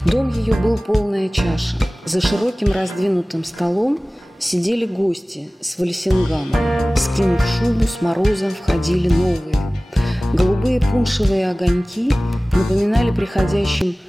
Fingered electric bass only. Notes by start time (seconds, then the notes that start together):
0.09 D2
0.35 A#1
0.52 C2
1.38 A#1
6.11 A#1
6.54 D2
6.80 D2
7.39 A#1
8.69 D2
9.11 F#1
9.54 G1
9.97 A#1
10.22 A#1
10.40 A1
10.82 G1
12.11 A#1
12.53 A1
12.96 A#1
13.39 D2
13.64 D2